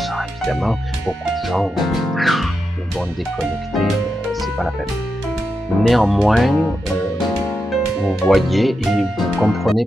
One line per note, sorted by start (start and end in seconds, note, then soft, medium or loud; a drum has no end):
0.00 0.43 A#1 medium
0.00 0.40 F5 medium
0.28 ride soft
0.41 0.92 C2 medium
0.41 1.28 F#5 loud
0.41 ride medium
0.93 1.41 D#2 medium
0.93 hi-hat pedal medium
0.93 ride medium
1.25 2.21 F5 loud
1.25 ride soft
1.43 1.91 F2 medium
1.43 snare soft
1.76 2.39 D#3 medium
1.76 2.39 F3 medium
1.76 2.39 A3 medium
1.76 2.39 C4 medium
1.76 snare medium
1.92 2.40 A2 medium
1.92 snare medium
1.92 hi-hat pedal medium
2.26 snare medium
2.41 2.89 F2 medium
2.41 kick medium
2.41 crash medium
2.90 3.38 A#1 medium
2.90 hi-hat pedal medium
2.90 ride medium
3.25 3.40 F#5 medium
3.25 ride soft
3.39 3.88 F1 medium
3.39 3.74 F5 medium
3.39 ride medium
3.73 3.88 C#3 medium
3.73 3.88 F3 medium
3.73 3.88 G#3 medium
3.73 3.89 C4 medium
3.73 3.90 D#5 medium
3.89 4.37 G#1 medium
3.89 4.24 C5 medium
3.89 hi-hat pedal medium
3.89 ride medium
4.24 4.39 A#4 medium
4.24 ride soft
4.38 4.86 C#2 medium
4.38 4.73 B4 medium
4.38 ride medium
4.74 4.88 A4 medium
4.87 5.36 B1 medium
4.87 5.22 G4 medium
4.87 hi-hat pedal medium
4.87 ride medium
5.22 5.71 E4 medium
5.22 ride soft
5.37 5.85 A1 medium
5.37 ride medium
5.71 5.85 F3 medium
5.71 5.86 A3 medium
5.71 5.86 B3 medium
5.71 5.86 E4 medium
5.87 6.35 C#2 medium
5.87 hi-hat pedal medium
5.87 ride medium
6.21 ride soft
6.36 6.84 F#2 medium
6.36 6.67 G#3 medium
6.36 6.67 A#3 medium
6.36 6.68 C#4 medium
6.36 6.68 D#4 medium
6.36 snare soft
6.36 ride medium
6.70 kick medium
6.85 7.34 F2 medium
6.85 hi-hat pedal medium
6.85 ride medium
6.90 7.67 C#5 medium
7.20 7.82 G#3 medium
7.20 7.82 A#3 medium
7.20 7.82 C#4 medium
7.20 7.82 F4 medium
7.20 snare medium
7.20 ride soft
7.35 7.83 D#2 medium
7.35 ride medium
7.72 8.17 C5 loud
7.84 8.16 G#2 medium
7.84 hi-hat pedal medium
7.84 ride medium
8.18 8.35 C#5 medium
8.18 muted upright bass stroke soft
8.18 ride soft
8.33 8.82 C3 medium
8.33 8.65 F#3 medium
8.33 8.65 A#3 soft
8.33 8.65 C4 soft
8.33 8.65 D#4 medium
8.33 ride medium
8.82 9.31 A#2 medium
8.82 9.64 F5 loud
8.82 hi-hat pedal medium
8.82 ride medium
9.17 9.72 F3 medium
9.17 9.72 A3 medium
9.17 9.72 C4 medium
9.17 9.72 D#4 medium
9.17 snare soft
9.32 9.72 F2 medium
9.32 ride medium
9.68 9.72 D#5 loud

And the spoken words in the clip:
ça, évidemment, beaucoup de gens vont, ils vont déconnecter, c'est pas la peine. Néanmoins, vous voyez et vous comprenez